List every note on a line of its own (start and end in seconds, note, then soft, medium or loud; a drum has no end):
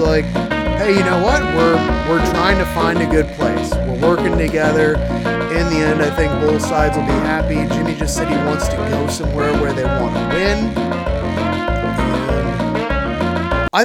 0.05 0.42 A#1 loud
0.05 bombo low medium
0.05 bombo rim medium
0.05 cowbell loud
0.05 long guiro medium
0.34 0.40 A#3 medium
0.34 0.41 C#4 medium
0.34 0.41 F4 medium
0.34 bombo rim medium
0.34 cowbell medium
0.34 high conga medium
0.34 short guiro medium
0.50 0.63 C#2 medium
0.50 0.67 A#3 medium
0.50 0.67 C#4 medium
0.50 0.79 D#4 loud
0.50 0.67 D#4 medium
0.50 bombo rim medium
0.50 short guiro medium
0.65 0.79 A#1 loud
0.65 bombo low medium
0.65 bombo rim medium
0.65 cowbell medium
0.65 low conga medium
0.65 long guiro medium
0.82 0.95 C#4 medium
0.96 1.21 A#1 loud
0.96 1.18 A#3 medium
0.96 1.25 C#4 medium
0.96 1.18 C#4 medium
0.96 1.18 F4 medium
0.96 bombo rim medium
0.96 cowbell medium
0.96 high conga medium
0.96 short guiro medium
1.12 bombo rim medium
1.12 short guiro medium
1.27 1.64 D#2 loud
1.27 1.56 F#4 loud
1.27 bombo low medium
1.27 bombo rim medium
1.27 cowbell loud
1.27 low conga medium
1.27 long guiro medium
1.42 high conga medium
1.57 1.63 A#3 medium
1.57 1.63 D#4 medium
1.57 1.75 F4 loud
1.57 1.64 F#4 medium
1.57 bombo rim medium
1.57 cowbell medium
1.57 high conga medium
1.57 short guiro medium
1.73 1.85 F#2 loud
1.73 1.89 A#3 medium
1.73 1.89 D#4 medium
1.73 1.90 F#4 loud
1.73 1.89 F#4 medium
1.73 bombo rim medium
1.73 short guiro medium
1.88 2.01 D#2 loud
1.88 2.33 D#4 loud
1.88 bombo low medium
1.88 bombo rim medium
1.88 cowbell medium
1.88 low conga medium
1.88 long guiro medium
2.19 2.44 D#2 loud
2.19 2.40 A#3 medium
2.19 2.41 D#4 medium
2.19 2.41 F#4 loud
2.19 bombo low medium
2.19 bombo rim medium
2.19 cowbell medium
2.19 high conga medium
2.19 low timbale medium
2.19 short guiro medium
2.34 2.91 D#4 loud
2.34 bombo rim medium
2.34 short guiro medium
2.49 2.86 D#2 loud
2.49 bombo low medium
2.49 bombo rim medium
2.49 cowbell loud
2.49 long guiro medium
2.80 2.85 A#3 loud
2.80 2.86 D#4 medium
2.80 2.86 G#4 loud
2.80 bombo rim medium
2.80 cowbell medium
2.80 high conga medium
2.80 short guiro medium
2.95 3.07 F#2 medium
2.95 3.11 A#3 medium
2.95 3.11 D#4 medium
2.95 3.12 F4 loud
2.95 bombo rim medium
2.95 short guiro medium
3.10 3.23 D#2 loud
3.10 bombo low medium
3.10 bombo rim medium
3.10 cowbell medium
3.10 low conga medium
3.10 long guiro medium
3.40 3.66 D#2 medium
3.40 3.62 A#3 medium
3.40 3.62 D#4 medium
3.40 3.63 F4 loud
3.40 bombo rim medium
3.40 cowbell medium
3.40 high conga medium
3.40 low timbale medium
3.40 short guiro medium
3.56 bombo rim medium
3.56 short guiro medium
3.72 4.09 A#1 loud
3.72 bombo low medium
3.72 bombo rim medium
3.72 cowbell loud
3.72 low conga medium
3.72 long guiro medium
4.02 4.08 A#3 medium
4.02 4.08 C#4 medium
4.02 4.08 F4 loud
4.02 bombo rim medium
4.02 cowbell medium
4.02 high conga medium
4.02 short guiro medium
4.17 4.30 C#2 medium
4.17 4.33 A#3 medium
4.17 4.34 C#4 medium
4.17 4.34 G#4 loud
4.17 bombo rim medium
4.17 short guiro medium
4.33 4.46 A#1 loud
4.33 bombo low medium
4.33 bombo rim medium
4.33 cowbell medium
4.33 low conga medium
4.33 long guiro medium
4.48 high conga loud
4.63 4.88 A#1 medium
4.63 4.85 A#3 medium
4.63 4.85 C#4 medium
4.63 4.85 F4 loud
4.63 bombo rim medium
4.63 cowbell medium
4.63 low conga medium
4.63 low timbale medium
4.63 short guiro medium
4.79 bombo rim medium
4.79 low conga medium
4.79 short guiro medium
4.95 5.44 A#1 loud
4.95 bombo low medium
4.95 bombo rim medium
4.95 cowbell loud
4.95 long guiro medium
5.09 5.15 A#3 medium
5.09 5.15 C#4 medium
5.09 5.15 F4 medium
5.24 5.41 A#3 medium
5.24 5.55 A#3 medium
5.24 5.41 C#4 medium
5.24 5.41 F4 medium
5.24 bombo rim medium
5.24 cowbell medium
5.24 high conga medium
5.24 short guiro medium
5.41 bombo rim medium
5.41 short guiro medium
5.56 5.88 C#2 medium
5.56 5.70 C#4 medium
5.56 bombo low medium
5.56 bombo rim medium
5.56 cowbell medium
5.56 low conga medium
5.56 long guiro medium
5.71 5.76 A#3 medium
5.71 5.86 C#4 medium
5.71 5.77 C#4 medium
5.71 5.77 D#4 medium
5.86 6.11 F2 medium
5.86 6.02 A#3 medium
5.86 6.01 A#3 medium
5.86 6.03 C#4 medium
5.86 6.03 F4 medium
5.86 bombo rim medium
5.86 cowbell medium
5.86 high conga medium
5.86 low timbale medium
5.86 short guiro medium
6.02 6.46 C#4 medium
6.02 bombo rim medium
6.02 short guiro medium
6.17 6.66 F1 medium
6.17 bombo low medium
6.17 bombo rim medium
6.17 cowbell loud
6.17 long guiro medium
6.32 6.38 A3 medium
6.32 6.38 C4 medium
6.32 6.38 F4 medium
6.32 high conga medium
6.47 6.64 A3 medium
6.47 6.64 C4 medium
6.47 6.62 D#4 medium
6.47 6.64 D#4 medium
6.47 bombo rim medium
6.47 cowbell medium
6.47 high conga medium
6.47 short guiro medium
6.62 7.22 C4 loud
6.62 bombo rim medium
6.62 short guiro medium
6.78 7.09 A1 medium
6.78 bombo low medium
6.78 bombo rim medium
6.78 cowbell medium
6.78 low conga medium
6.78 long guiro medium
6.93 6.99 A3 medium
6.93 6.99 C4 medium
6.93 6.99 D#4 medium
7.09 7.34 C2 medium
7.09 7.25 A3 medium
7.09 7.25 C4 medium
7.09 7.25 D#4 medium
7.09 bombo low medium
7.09 bombo rim medium
7.09 cowbell medium
7.09 high conga medium
7.09 low conga medium
7.09 low timbale medium
7.09 short guiro medium
7.25 bombo rim medium
7.25 short guiro medium
7.40 7.89 A#1 loud
7.40 bombo low medium
7.40 bombo rim medium
7.40 cowbell loud
7.40 long guiro medium
7.55 7.60 A#3 medium
7.55 7.60 C#4 medium
7.55 7.61 F4 medium
7.55 high conga medium
7.70 7.86 A#3 medium
7.70 7.86 C#4 medium
7.70 7.86 F4 medium
7.70 bombo rim medium
7.70 cowbell medium
7.70 high conga medium
7.70 short guiro medium
7.86 bombo rim medium
7.86 short guiro medium
8.00 8.33 C#2 medium
8.00 bombo low medium
8.00 bombo rim medium
8.00 cowbell medium
8.00 low conga medium
8.00 long guiro medium
8.15 8.21 A#3 medium
8.15 8.21 C#4 medium
8.15 8.21 F4 medium
8.15 8.46 F4 loud
8.31 8.56 F2 medium
8.31 8.47 A#3 medium
8.31 8.48 C#4 medium
8.31 8.48 F4 medium
8.31 bombo rim medium
8.31 cowbell medium
8.31 high conga medium
8.31 low timbale medium
8.31 short guiro medium
8.47 8.62 C#4 medium
8.47 bombo rim medium
8.47 short guiro medium
8.62 9.11 F1 loud
8.62 8.77 A3 medium
8.62 bombo low medium
8.62 bombo rim medium
8.62 cowbell loud
8.62 long guiro medium
8.77 8.82 A3 medium
8.77 9.07 A3 medium
8.77 8.83 C4 medium
8.77 8.83 F4 medium
8.77 high conga medium
8.92 9.09 A3 medium
8.92 9.09 C4 medium
8.92 9.09 F4 medium
8.92 bombo rim medium
8.92 cowbell medium
8.92 high conga medium
8.92 short guiro medium
9.08 bombo rim medium
9.08 short guiro medium
9.23 9.48 A1 medium
9.23 bombo low medium
9.23 bombo rim medium
9.23 cowbell medium
9.23 low conga medium
9.23 long guiro medium
9.38 9.44 A3 medium
9.38 9.44 C4 medium
9.38 9.44 F4 medium
9.38 9.53 A4 loud
9.53 9.79 A1 medium
9.53 9.69 A3 medium
9.53 9.70 C4 medium
9.53 9.70 F4 medium
9.53 9.69 F4 medium
9.53 bombo low medium
9.53 bombo rim medium
9.53 cowbell medium
9.53 high conga medium
9.53 low conga medium
9.53 short guiro medium
9.69 9.84 D#4 medium
9.69 bombo rim medium
9.69 short guiro medium
9.84 10.34 A#1 loud
9.84 9.99 C#4 medium
9.84 bombo low medium
9.84 bombo rim medium
9.84 cowbell loud
9.84 long guiro medium
9.99 10.05 A#3 medium
9.99 10.05 C#4 medium
9.99 10.14 D#4 medium
9.99 10.05 F4 medium
9.99 high conga medium
10.14 10.31 A#3 medium
10.14 10.29 C#4 medium
10.14 10.31 C#4 medium
10.14 10.32 F4 medium
10.14 bombo rim medium
10.14 cowbell medium
10.14 high conga medium
10.14 short guiro medium
10.30 10.60 C#4 loud
10.30 bombo rim medium
10.30 short guiro medium
10.45 10.77 C#2 medium
10.45 bombo low medium
10.45 bombo rim medium
10.45 cowbell medium
10.45 low conga medium
10.45 long guiro medium
10.61 10.66 A#3 medium
10.61 10.67 C#4 medium
10.61 10.67 F4 medium
10.76 11.01 F2 medium
10.76 10.92 A#3 medium
10.76 10.92 C#4 medium
10.76 10.93 F4 medium
10.76 bombo rim medium
10.76 cowbell medium
10.76 high conga medium
10.76 short guiro medium
10.91 11.06 F3 medium
10.91 bombo rim medium
10.91 short guiro medium
11.06 11.56 F1 loud
11.06 11.21 A3 medium
11.06 bombo low medium
11.06 bombo rim medium
11.06 cowbell loud
11.06 low conga medium
11.06 long guiro medium
11.22 11.27 A3 medium
11.22 11.28 C4 medium
11.22 11.37 D#4 medium
11.22 11.28 F4 medium
11.37 11.53 A3 medium
11.37 11.54 C4 medium
11.37 11.54 D#4 medium
11.37 11.97 F4 loud
11.37 bombo rim medium
11.37 cowbell medium
11.37 high conga medium
11.37 short guiro medium
11.53 bombo rim medium
11.53 short guiro medium
11.68 11.98 A1 medium
11.68 bombo low medium
11.68 bombo rim medium
11.68 cowbell medium
11.68 low conga medium
11.68 long guiro medium
11.82 11.88 A3 medium
11.82 11.88 C4 medium
11.82 11.88 F4 medium
11.98 12.23 C2 medium
11.98 12.14 A3 medium
11.98 12.14 C4 medium
11.98 12.13 D#4 medium
11.98 12.15 D#4 medium
11.98 bombo low medium
11.98 bombo rim medium
11.98 cowbell medium
11.98 high conga medium
11.98 short guiro medium
12.13 12.28 A3 medium
12.13 bombo rim medium
12.13 short guiro medium
12.29 12.78 A#1 loud
12.29 12.59 A#3 medium
12.29 bombo low medium
12.29 bombo rim medium
12.29 cowbell loud
12.29 long guiro medium
12.44 12.49 A#3 medium
12.44 12.50 C#4 medium
12.44 12.50 F4 medium
12.59 12.76 A#3 medium
12.59 12.76 C#4 medium
12.59 12.76 D#4 medium
12.59 bombo rim medium
12.59 cowbell medium
12.59 high conga medium
12.59 short guiro medium
12.74 12.89 A#3 loud
12.74 bombo rim medium
12.74 short guiro medium
12.89 13.20 C#2 loud
12.89 13.05 C#4 loud
12.89 bombo low medium
12.89 bombo rim medium
12.89 cowbell medium
12.89 low conga medium
12.89 long guiro medium
13.05 13.10 A#3 medium
13.05 13.11 C#4 medium
13.05 13.20 D#4 medium
13.05 13.11 F4 medium
13.20 13.45 F2 medium
13.20 13.36 A#3 medium
13.20 13.37 C#4 medium
13.20 13.35 F4 medium
13.20 13.37 F4 medium
13.20 bombo rim medium
13.20 cowbell medium
13.20 high conga medium
13.20 short guiro medium
13.35 13.68 F4 loud
13.35 bombo rim medium
13.35 short guiro medium
13.51 13.68 A#1 loud
13.51 bombo low medium
13.51 bombo rim medium
13.51 cowbell loud
13.51 high timbale medium
13.51 long guiro medium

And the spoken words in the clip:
like, hey, you know what? We're we're trying to find a good place. We're working together. In the end, I think both sides will be happy. Jimmy just said he wants to go somewhere where they want to win. And I